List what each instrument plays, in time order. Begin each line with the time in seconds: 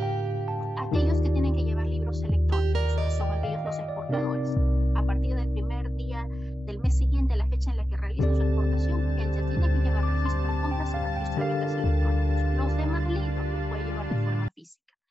Already playing: 808-style bass A2, tine electric piano D3 D4 F4 G4 A4 A#4 F5, steel-string acoustic guitar G4
0.02 tine electric piano G5
0.48 tine electric piano A5
0.91 808-style bass D#2, tine electric piano D#3 D#4 F4 G4
0.96 tine electric piano D5
2.29 808-style bass D#2
2.52 steel-string acoustic guitar G4
2.75 steel-string acoustic guitar A#4, tine electric piano D5
2.98 steel-string acoustic guitar D5, tine electric piano D#5
3.21 tine electric piano G5
3.43 808-style bass D#3, tine electric piano F5
3.66 tine electric piano D#5
3.89 tine electric piano D5
4.09 tine electric piano C3 C4 D4 A#4
4.13 tine electric piano D5
4.18 tine electric piano D#4
4.57 808-style bass C2
6.84 808-style bass C2
8.19 808-style bass D2, tine electric piano D3 C4 G4 A4, analog synth pad G3 C4 D4 A5
8.23 tine electric piano D5
9.57 808-style bass D2
10.03 tine electric piano D6
10.26 tine electric piano C6
10.49 tine electric piano A5
10.71 tine electric piano G5
10.94 tine electric piano F5
11.16 tine electric piano G5
11.37 tine electric piano D3 D4 G4 A4 A#4, analog synth pad D4 F4
11.41 tine electric piano F5
11.84 808-style bass D2
14.11 808-style bass A2